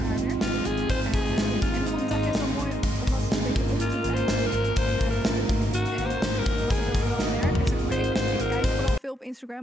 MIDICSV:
0, 0, Header, 1, 7, 480
1, 0, Start_track
1, 0, Tempo, 483871
1, 1851, Time_signature, 4, 2, 24, 8
1, 8906, End_track
2, 0, Start_track
2, 0, Title_t, "Ambient pad"
2, 0, Program_c, 0, 92
2, 0, Note_on_c, 0, 68, 76
2, 0, Note_on_c, 0, 75, 71
2, 0, Note_on_c, 0, 77, 70
2, 0, Note_on_c, 0, 84, 86
2, 1595, Note_off_c, 0, 68, 0
2, 1595, Note_off_c, 0, 77, 0
2, 1612, Note_on_c, 0, 70, 80
2, 1612, Note_on_c, 0, 80, 75
2, 3495, Note_off_c, 0, 75, 0
2, 3496, Note_off_c, 0, 84, 0
2, 3512, Note_off_c, 0, 80, 0
2, 3533, Note_on_c, 0, 61, 73
2, 3533, Note_on_c, 0, 82, 89
2, 3534, Note_on_c, 0, 77, 74
2, 5433, Note_off_c, 0, 61, 0
2, 5433, Note_off_c, 0, 77, 0
2, 5433, Note_off_c, 0, 82, 0
2, 5452, Note_on_c, 0, 75, 72
2, 5452, Note_on_c, 0, 78, 75
2, 5452, Note_on_c, 0, 87, 91
2, 7572, Note_off_c, 0, 70, 0
2, 7590, Note_off_c, 0, 78, 0
2, 7590, Note_off_c, 0, 87, 0
2, 7610, Note_on_c, 0, 84, 86
2, 7611, Note_on_c, 0, 68, 80
2, 7612, Note_on_c, 0, 77, 73
2, 8906, Note_off_c, 0, 68, 0
2, 8906, Note_off_c, 0, 75, 0
2, 8906, Note_off_c, 0, 77, 0
2, 8906, Note_off_c, 0, 84, 0
2, 8906, End_track
3, 0, Start_track
3, 0, Title_t, "Alto saxophone"
3, 0, Program_c, 1, 65
3, 414, Note_on_c, 1, 65, 90
3, 655, Note_on_c, 1, 68, 97
3, 670, Note_off_c, 1, 65, 0
3, 888, Note_off_c, 1, 68, 0
3, 894, Note_on_c, 1, 72, 98
3, 1001, Note_off_c, 1, 72, 0
3, 1131, Note_on_c, 1, 68, 98
3, 1578, Note_off_c, 1, 68, 0
3, 1611, Note_on_c, 1, 65, 86
3, 1848, Note_on_c, 1, 63, 81
3, 1863, Note_off_c, 1, 65, 0
3, 2084, Note_off_c, 1, 63, 0
3, 2090, Note_on_c, 1, 63, 79
3, 2537, Note_off_c, 1, 63, 0
3, 3778, Note_on_c, 1, 65, 92
3, 4107, Note_on_c, 1, 72, 100
3, 4121, Note_off_c, 1, 65, 0
3, 4424, Note_on_c, 1, 70, 90
3, 4439, Note_off_c, 1, 72, 0
3, 4738, Note_off_c, 1, 70, 0
3, 4742, Note_on_c, 1, 72, 95
3, 5035, Note_off_c, 1, 72, 0
3, 5062, Note_on_c, 1, 70, 79
3, 5280, Note_off_c, 1, 70, 0
3, 5696, Note_on_c, 1, 66, 90
3, 6012, Note_on_c, 1, 72, 100
3, 6026, Note_off_c, 1, 66, 0
3, 6330, Note_on_c, 1, 70, 99
3, 6345, Note_off_c, 1, 72, 0
3, 6651, Note_on_c, 1, 68, 88
3, 6666, Note_off_c, 1, 70, 0
3, 6971, Note_on_c, 1, 70, 74
3, 6986, Note_off_c, 1, 68, 0
3, 7211, Note_off_c, 1, 70, 0
3, 7852, Note_on_c, 1, 72, 94
3, 8075, Note_off_c, 1, 72, 0
3, 8094, Note_on_c, 1, 72, 104
3, 8334, Note_on_c, 1, 70, 98
3, 8349, Note_off_c, 1, 72, 0
3, 8572, Note_on_c, 1, 72, 96
3, 8587, Note_off_c, 1, 70, 0
3, 8887, Note_off_c, 1, 72, 0
3, 8906, End_track
4, 0, Start_track
4, 0, Title_t, "Tine electric piano"
4, 0, Program_c, 2, 4
4, 0, Note_on_c, 2, 44, 69
4, 0, Note_on_c, 2, 56, 76
4, 0, Note_on_c, 2, 60, 74
4, 0, Note_on_c, 2, 63, 75
4, 0, Note_on_c, 2, 65, 87
4, 119, Control_c, 2, 64, 127
4, 610, Note_off_c, 2, 44, 0
4, 766, Note_off_c, 2, 56, 0
4, 767, Note_off_c, 2, 60, 0
4, 770, Note_off_c, 2, 63, 0
4, 772, Note_off_c, 2, 65, 0
4, 1360, Note_on_c, 2, 56, 67
4, 1364, Note_on_c, 2, 60, 62
4, 1369, Note_on_c, 2, 63, 63
4, 1372, Note_on_c, 2, 65, 79
4, 1598, Note_off_c, 2, 60, 0
4, 1601, Note_off_c, 2, 63, 0
4, 1606, Note_off_c, 2, 56, 0
4, 1606, Note_on_c, 2, 58, 64
4, 1610, Note_on_c, 2, 60, 61
4, 1612, Note_off_c, 2, 65, 0
4, 1613, Note_on_c, 2, 44, 57
4, 1613, Note_on_c, 2, 63, 61
4, 1616, Note_on_c, 2, 68, 75
4, 1623, Control_c, 2, 64, 0
4, 1791, Control_c, 2, 64, 127
4, 2292, Note_off_c, 2, 44, 0
4, 2448, Note_off_c, 2, 58, 0
4, 2450, Note_off_c, 2, 60, 0
4, 2452, Note_off_c, 2, 63, 0
4, 2453, Note_off_c, 2, 68, 0
4, 3286, Note_on_c, 2, 58, 82
4, 3290, Note_on_c, 2, 60, 78
4, 3293, Note_on_c, 2, 63, 77
4, 3299, Note_on_c, 2, 68, 92
4, 3512, Note_off_c, 2, 58, 0
4, 3524, Note_on_c, 2, 58, 79
4, 3528, Note_on_c, 2, 61, 75
4, 3530, Note_off_c, 2, 60, 0
4, 3530, Note_on_c, 2, 44, 64
4, 3532, Note_off_c, 2, 63, 0
4, 3534, Note_on_c, 2, 65, 76
4, 3535, Note_off_c, 2, 68, 0
4, 3537, Note_on_c, 2, 70, 91
4, 3544, Control_c, 2, 64, 0
4, 3731, Control_c, 2, 64, 127
4, 4211, Note_off_c, 2, 44, 0
4, 4367, Note_off_c, 2, 58, 0
4, 4369, Note_off_c, 2, 61, 0
4, 4372, Note_off_c, 2, 65, 0
4, 4374, Note_off_c, 2, 70, 0
4, 5205, Note_on_c, 2, 58, 69
4, 5210, Note_on_c, 2, 61, 64
4, 5213, Note_on_c, 2, 65, 67
4, 5217, Note_on_c, 2, 70, 79
4, 5432, Note_off_c, 2, 58, 0
4, 5444, Note_on_c, 2, 58, 84
4, 5446, Note_off_c, 2, 70, 0
4, 5448, Note_on_c, 2, 63, 74
4, 5451, Note_off_c, 2, 61, 0
4, 5452, Note_off_c, 2, 65, 0
4, 5452, Note_on_c, 2, 44, 69
4, 5454, Note_on_c, 2, 66, 77
4, 5458, Note_on_c, 2, 70, 91
4, 5463, Control_c, 2, 64, 0
4, 5634, Control_c, 2, 64, 127
4, 6132, Note_off_c, 2, 44, 0
4, 6287, Note_off_c, 2, 58, 0
4, 6289, Note_off_c, 2, 63, 0
4, 6292, Note_off_c, 2, 66, 0
4, 6294, Note_off_c, 2, 70, 0
4, 7125, Note_on_c, 2, 58, 69
4, 7130, Note_on_c, 2, 63, 67
4, 7133, Note_on_c, 2, 66, 60
4, 7138, Note_on_c, 2, 70, 80
4, 7548, Note_off_c, 2, 58, 0
4, 7550, Note_off_c, 2, 63, 0
4, 7552, Note_off_c, 2, 66, 0
4, 7554, Note_off_c, 2, 70, 0
4, 7605, Note_on_c, 2, 60, 84
4, 7609, Note_on_c, 2, 63, 81
4, 7611, Note_on_c, 2, 44, 71
4, 7613, Note_on_c, 2, 65, 80
4, 7618, Note_on_c, 2, 68, 92
4, 7624, Control_c, 2, 64, 0
4, 7772, Control_c, 2, 64, 127
4, 8292, Note_off_c, 2, 44, 0
4, 8448, Note_off_c, 2, 60, 0
4, 8449, Note_off_c, 2, 63, 0
4, 8452, Note_off_c, 2, 65, 0
4, 8454, Note_off_c, 2, 68, 0
4, 8906, End_track
5, 0, Start_track
5, 0, Title_t, "Overdriven electric guitar"
5, 0, Program_c, 3, 29
5, 0, Note_on_c, 3, 41, 76
5, 0, Note_on_c, 3, 48, 90
5, 0, Note_on_c, 3, 53, 97
5, 631, Note_off_c, 3, 53, 0
5, 643, Note_on_c, 3, 53, 47
5, 648, Note_off_c, 3, 41, 0
5, 653, Note_off_c, 3, 48, 0
5, 667, Note_on_c, 3, 48, 37
5, 884, Note_off_c, 3, 48, 0
5, 886, Note_on_c, 3, 41, 66
5, 887, Note_off_c, 3, 53, 0
5, 896, Note_on_c, 3, 48, 74
5, 904, Note_on_c, 3, 53, 82
5, 1353, Note_off_c, 3, 41, 0
5, 1365, Note_off_c, 3, 48, 0
5, 1365, Note_on_c, 3, 41, 52
5, 1377, Note_on_c, 3, 48, 55
5, 1378, Note_off_c, 3, 53, 0
5, 1388, Note_on_c, 3, 53, 59
5, 1595, Note_off_c, 3, 53, 0
5, 1599, Note_on_c, 3, 56, 61
5, 1608, Note_off_c, 3, 41, 0
5, 1614, Note_off_c, 3, 48, 0
5, 1619, Note_on_c, 3, 51, 56
5, 1637, Note_on_c, 3, 44, 50
5, 2555, Note_off_c, 3, 56, 0
5, 2567, Note_on_c, 3, 56, 44
5, 2575, Note_off_c, 3, 51, 0
5, 2584, Note_off_c, 3, 44, 0
5, 2590, Note_on_c, 3, 51, 38
5, 2803, Note_off_c, 3, 51, 0
5, 2807, Note_on_c, 3, 44, 84
5, 2809, Note_off_c, 3, 56, 0
5, 2815, Note_on_c, 3, 51, 87
5, 2822, Note_on_c, 3, 56, 90
5, 3516, Note_off_c, 3, 56, 0
5, 3520, Note_on_c, 3, 58, 72
5, 3529, Note_off_c, 3, 44, 0
5, 3533, Note_off_c, 3, 51, 0
5, 3541, Note_on_c, 3, 53, 64
5, 3557, Note_on_c, 3, 46, 62
5, 4482, Note_off_c, 3, 58, 0
5, 4486, Note_on_c, 3, 58, 44
5, 4496, Note_off_c, 3, 53, 0
5, 4504, Note_off_c, 3, 46, 0
5, 4509, Note_on_c, 3, 53, 42
5, 4723, Note_off_c, 3, 53, 0
5, 4726, Note_on_c, 3, 46, 79
5, 4728, Note_off_c, 3, 58, 0
5, 4735, Note_on_c, 3, 53, 72
5, 4743, Note_on_c, 3, 58, 88
5, 5193, Note_off_c, 3, 46, 0
5, 5205, Note_on_c, 3, 46, 55
5, 5207, Note_off_c, 3, 53, 0
5, 5219, Note_on_c, 3, 53, 51
5, 5224, Note_off_c, 3, 58, 0
5, 5228, Note_on_c, 3, 58, 56
5, 5438, Note_on_c, 3, 63, 70
5, 5447, Note_off_c, 3, 58, 0
5, 5448, Note_off_c, 3, 46, 0
5, 5455, Note_off_c, 3, 53, 0
5, 5459, Note_on_c, 3, 58, 64
5, 5475, Note_on_c, 3, 51, 56
5, 6399, Note_off_c, 3, 63, 0
5, 6403, Note_on_c, 3, 63, 50
5, 6415, Note_off_c, 3, 58, 0
5, 6427, Note_on_c, 3, 58, 38
5, 6640, Note_off_c, 3, 51, 0
5, 6643, Note_off_c, 3, 58, 0
5, 6644, Note_on_c, 3, 51, 71
5, 6647, Note_off_c, 3, 63, 0
5, 6655, Note_on_c, 3, 58, 80
5, 6662, Note_on_c, 3, 63, 86
5, 7118, Note_off_c, 3, 51, 0
5, 7122, Note_on_c, 3, 51, 55
5, 7124, Note_off_c, 3, 58, 0
5, 7136, Note_on_c, 3, 58, 59
5, 7142, Note_off_c, 3, 63, 0
5, 7146, Note_on_c, 3, 63, 56
5, 7595, Note_off_c, 3, 51, 0
5, 7599, Note_on_c, 3, 53, 83
5, 7614, Note_off_c, 3, 58, 0
5, 7618, Note_on_c, 3, 60, 95
5, 7629, Note_off_c, 3, 63, 0
5, 7636, Note_on_c, 3, 65, 94
5, 8553, Note_off_c, 3, 53, 0
5, 8565, Note_on_c, 3, 53, 76
5, 8570, Note_off_c, 3, 60, 0
5, 8570, Note_off_c, 3, 65, 0
5, 8574, Note_on_c, 3, 60, 79
5, 8582, Note_on_c, 3, 65, 91
5, 8906, Note_off_c, 3, 53, 0
5, 8906, Note_off_c, 3, 60, 0
5, 8906, Note_off_c, 3, 65, 0
5, 8906, End_track
6, 0, Start_track
6, 0, Title_t, "Fretless electric bass"
6, 0, Program_c, 4, 35
6, 0, Note_on_c, 4, 32, 94
6, 103, Note_off_c, 4, 32, 0
6, 169, Note_on_c, 4, 32, 79
6, 343, Note_off_c, 4, 32, 0
6, 408, Note_on_c, 4, 32, 90
6, 582, Note_off_c, 4, 32, 0
6, 649, Note_on_c, 4, 32, 89
6, 823, Note_off_c, 4, 32, 0
6, 888, Note_on_c, 4, 32, 105
6, 1062, Note_off_c, 4, 32, 0
6, 1128, Note_on_c, 4, 32, 89
6, 1302, Note_off_c, 4, 32, 0
6, 1369, Note_on_c, 4, 32, 87
6, 1543, Note_off_c, 4, 32, 0
6, 1609, Note_on_c, 4, 32, 92
6, 1955, Note_off_c, 4, 32, 0
6, 2091, Note_on_c, 4, 32, 82
6, 2264, Note_off_c, 4, 32, 0
6, 2329, Note_on_c, 4, 32, 101
6, 2502, Note_off_c, 4, 32, 0
6, 2567, Note_on_c, 4, 32, 88
6, 2742, Note_off_c, 4, 32, 0
6, 2809, Note_on_c, 4, 32, 100
6, 2983, Note_off_c, 4, 32, 0
6, 3050, Note_on_c, 4, 32, 89
6, 3223, Note_off_c, 4, 32, 0
6, 3289, Note_on_c, 4, 32, 89
6, 3462, Note_off_c, 4, 32, 0
6, 3530, Note_on_c, 4, 32, 94
6, 3876, Note_off_c, 4, 32, 0
6, 4010, Note_on_c, 4, 32, 90
6, 4183, Note_off_c, 4, 32, 0
6, 4249, Note_on_c, 4, 32, 99
6, 4422, Note_off_c, 4, 32, 0
6, 4488, Note_on_c, 4, 32, 94
6, 4662, Note_off_c, 4, 32, 0
6, 4729, Note_on_c, 4, 32, 98
6, 4903, Note_off_c, 4, 32, 0
6, 4967, Note_on_c, 4, 32, 96
6, 5142, Note_off_c, 4, 32, 0
6, 5210, Note_on_c, 4, 32, 93
6, 5383, Note_off_c, 4, 32, 0
6, 5450, Note_on_c, 4, 32, 89
6, 5796, Note_off_c, 4, 32, 0
6, 5933, Note_on_c, 4, 32, 86
6, 6105, Note_off_c, 4, 32, 0
6, 6171, Note_on_c, 4, 32, 110
6, 6344, Note_off_c, 4, 32, 0
6, 6411, Note_on_c, 4, 32, 90
6, 6584, Note_off_c, 4, 32, 0
6, 6652, Note_on_c, 4, 32, 92
6, 6824, Note_off_c, 4, 32, 0
6, 6890, Note_on_c, 4, 32, 87
6, 7063, Note_off_c, 4, 32, 0
6, 7131, Note_on_c, 4, 32, 88
6, 7304, Note_off_c, 4, 32, 0
6, 7372, Note_on_c, 4, 30, 85
6, 7544, Note_off_c, 4, 30, 0
6, 7612, Note_on_c, 4, 32, 95
6, 7784, Note_off_c, 4, 32, 0
6, 7852, Note_on_c, 4, 32, 80
6, 8024, Note_off_c, 4, 32, 0
6, 8093, Note_on_c, 4, 32, 94
6, 8265, Note_off_c, 4, 32, 0
6, 8333, Note_on_c, 4, 32, 91
6, 8505, Note_off_c, 4, 32, 0
6, 8571, Note_on_c, 4, 32, 109
6, 8744, Note_off_c, 4, 32, 0
6, 8809, Note_on_c, 4, 32, 98
6, 8906, Note_off_c, 4, 32, 0
6, 8906, End_track
7, 0, Start_track
7, 0, Title_t, "Drums"
7, 49, Note_on_c, 9, 42, 47
7, 148, Note_off_c, 9, 42, 0
7, 175, Note_on_c, 9, 42, 68
7, 274, Note_off_c, 9, 42, 0
7, 294, Note_on_c, 9, 42, 57
7, 393, Note_off_c, 9, 42, 0
7, 408, Note_on_c, 9, 38, 106
7, 507, Note_off_c, 9, 38, 0
7, 529, Note_on_c, 9, 42, 51
7, 628, Note_off_c, 9, 42, 0
7, 647, Note_on_c, 9, 42, 79
7, 746, Note_off_c, 9, 42, 0
7, 769, Note_on_c, 9, 42, 50
7, 868, Note_off_c, 9, 42, 0
7, 887, Note_on_c, 9, 42, 81
7, 889, Note_on_c, 9, 36, 88
7, 986, Note_off_c, 9, 42, 0
7, 988, Note_off_c, 9, 36, 0
7, 1008, Note_on_c, 9, 42, 48
7, 1107, Note_off_c, 9, 42, 0
7, 1127, Note_on_c, 9, 36, 89
7, 1128, Note_on_c, 9, 42, 65
7, 1226, Note_off_c, 9, 36, 0
7, 1228, Note_off_c, 9, 42, 0
7, 1248, Note_on_c, 9, 42, 45
7, 1347, Note_off_c, 9, 42, 0
7, 1367, Note_on_c, 9, 38, 109
7, 1467, Note_off_c, 9, 38, 0
7, 1489, Note_on_c, 9, 42, 50
7, 1588, Note_off_c, 9, 42, 0
7, 1608, Note_on_c, 9, 42, 75
7, 1609, Note_on_c, 9, 36, 97
7, 1707, Note_off_c, 9, 42, 0
7, 1708, Note_off_c, 9, 36, 0
7, 1728, Note_on_c, 9, 42, 51
7, 1827, Note_off_c, 9, 42, 0
7, 1848, Note_on_c, 9, 42, 79
7, 1948, Note_off_c, 9, 42, 0
7, 1969, Note_on_c, 9, 42, 45
7, 2068, Note_off_c, 9, 42, 0
7, 2093, Note_on_c, 9, 42, 65
7, 2192, Note_off_c, 9, 42, 0
7, 2214, Note_on_c, 9, 42, 56
7, 2313, Note_off_c, 9, 42, 0
7, 2330, Note_on_c, 9, 38, 109
7, 2430, Note_off_c, 9, 38, 0
7, 2450, Note_on_c, 9, 42, 50
7, 2549, Note_off_c, 9, 42, 0
7, 2571, Note_on_c, 9, 42, 72
7, 2671, Note_off_c, 9, 42, 0
7, 2691, Note_on_c, 9, 42, 50
7, 2790, Note_off_c, 9, 42, 0
7, 2809, Note_on_c, 9, 42, 81
7, 2811, Note_on_c, 9, 36, 86
7, 2908, Note_off_c, 9, 42, 0
7, 2910, Note_off_c, 9, 36, 0
7, 2932, Note_on_c, 9, 42, 44
7, 3031, Note_off_c, 9, 42, 0
7, 3050, Note_on_c, 9, 36, 91
7, 3054, Note_on_c, 9, 42, 67
7, 3149, Note_off_c, 9, 36, 0
7, 3153, Note_off_c, 9, 42, 0
7, 3170, Note_on_c, 9, 42, 47
7, 3270, Note_off_c, 9, 42, 0
7, 3291, Note_on_c, 9, 38, 112
7, 3390, Note_off_c, 9, 38, 0
7, 3411, Note_on_c, 9, 42, 51
7, 3511, Note_off_c, 9, 42, 0
7, 3531, Note_on_c, 9, 36, 103
7, 3532, Note_on_c, 9, 42, 79
7, 3630, Note_off_c, 9, 36, 0
7, 3631, Note_off_c, 9, 42, 0
7, 3653, Note_on_c, 9, 42, 50
7, 3752, Note_off_c, 9, 42, 0
7, 3769, Note_on_c, 9, 42, 83
7, 3868, Note_off_c, 9, 42, 0
7, 3888, Note_on_c, 9, 42, 47
7, 3987, Note_off_c, 9, 42, 0
7, 4011, Note_on_c, 9, 42, 66
7, 4110, Note_off_c, 9, 42, 0
7, 4133, Note_on_c, 9, 42, 58
7, 4232, Note_off_c, 9, 42, 0
7, 4247, Note_on_c, 9, 38, 109
7, 4346, Note_off_c, 9, 38, 0
7, 4367, Note_on_c, 9, 42, 52
7, 4466, Note_off_c, 9, 42, 0
7, 4486, Note_on_c, 9, 42, 77
7, 4585, Note_off_c, 9, 42, 0
7, 4607, Note_on_c, 9, 42, 53
7, 4707, Note_off_c, 9, 42, 0
7, 4724, Note_on_c, 9, 42, 84
7, 4729, Note_on_c, 9, 36, 89
7, 4824, Note_off_c, 9, 42, 0
7, 4828, Note_off_c, 9, 36, 0
7, 4846, Note_on_c, 9, 42, 44
7, 4945, Note_off_c, 9, 42, 0
7, 4968, Note_on_c, 9, 36, 89
7, 4968, Note_on_c, 9, 42, 62
7, 5067, Note_off_c, 9, 36, 0
7, 5067, Note_off_c, 9, 42, 0
7, 5087, Note_on_c, 9, 42, 45
7, 5186, Note_off_c, 9, 42, 0
7, 5206, Note_on_c, 9, 38, 110
7, 5305, Note_off_c, 9, 38, 0
7, 5329, Note_on_c, 9, 42, 51
7, 5428, Note_off_c, 9, 42, 0
7, 5449, Note_on_c, 9, 42, 76
7, 5450, Note_on_c, 9, 36, 101
7, 5548, Note_off_c, 9, 42, 0
7, 5549, Note_off_c, 9, 36, 0
7, 5571, Note_on_c, 9, 42, 54
7, 5670, Note_off_c, 9, 42, 0
7, 5689, Note_on_c, 9, 42, 78
7, 5788, Note_off_c, 9, 42, 0
7, 5808, Note_on_c, 9, 42, 50
7, 5907, Note_off_c, 9, 42, 0
7, 5934, Note_on_c, 9, 42, 67
7, 6033, Note_off_c, 9, 42, 0
7, 6055, Note_on_c, 9, 42, 55
7, 6154, Note_off_c, 9, 42, 0
7, 6173, Note_on_c, 9, 38, 104
7, 6272, Note_off_c, 9, 38, 0
7, 6291, Note_on_c, 9, 42, 51
7, 6390, Note_off_c, 9, 42, 0
7, 6407, Note_on_c, 9, 42, 77
7, 6411, Note_on_c, 9, 36, 95
7, 6507, Note_off_c, 9, 42, 0
7, 6510, Note_off_c, 9, 36, 0
7, 6531, Note_on_c, 9, 42, 52
7, 6630, Note_off_c, 9, 42, 0
7, 6649, Note_on_c, 9, 42, 81
7, 6651, Note_on_c, 9, 36, 88
7, 6748, Note_off_c, 9, 42, 0
7, 6750, Note_off_c, 9, 36, 0
7, 6772, Note_on_c, 9, 42, 47
7, 6871, Note_off_c, 9, 42, 0
7, 6890, Note_on_c, 9, 36, 88
7, 6895, Note_on_c, 9, 42, 64
7, 6989, Note_off_c, 9, 36, 0
7, 6994, Note_off_c, 9, 42, 0
7, 7012, Note_on_c, 9, 42, 46
7, 7111, Note_off_c, 9, 42, 0
7, 7132, Note_on_c, 9, 38, 58
7, 7231, Note_off_c, 9, 38, 0
7, 7370, Note_on_c, 9, 45, 84
7, 7469, Note_off_c, 9, 45, 0
7, 7492, Note_on_c, 9, 43, 90
7, 7591, Note_off_c, 9, 43, 0
7, 7610, Note_on_c, 9, 42, 81
7, 7612, Note_on_c, 9, 36, 115
7, 7710, Note_off_c, 9, 42, 0
7, 7711, Note_off_c, 9, 36, 0
7, 7728, Note_on_c, 9, 42, 49
7, 7828, Note_off_c, 9, 42, 0
7, 7854, Note_on_c, 9, 42, 66
7, 7953, Note_off_c, 9, 42, 0
7, 7974, Note_on_c, 9, 42, 56
7, 8073, Note_off_c, 9, 42, 0
7, 8091, Note_on_c, 9, 38, 112
7, 8190, Note_off_c, 9, 38, 0
7, 8208, Note_on_c, 9, 42, 53
7, 8307, Note_off_c, 9, 42, 0
7, 8329, Note_on_c, 9, 42, 77
7, 8428, Note_off_c, 9, 42, 0
7, 8452, Note_on_c, 9, 42, 55
7, 8551, Note_off_c, 9, 42, 0
7, 8569, Note_on_c, 9, 42, 81
7, 8570, Note_on_c, 9, 36, 88
7, 8668, Note_off_c, 9, 42, 0
7, 8670, Note_off_c, 9, 36, 0
7, 8691, Note_on_c, 9, 42, 45
7, 8791, Note_off_c, 9, 42, 0
7, 8809, Note_on_c, 9, 36, 90
7, 8814, Note_on_c, 9, 42, 63
7, 8906, Note_off_c, 9, 36, 0
7, 8906, Note_off_c, 9, 42, 0
7, 8906, End_track
0, 0, End_of_file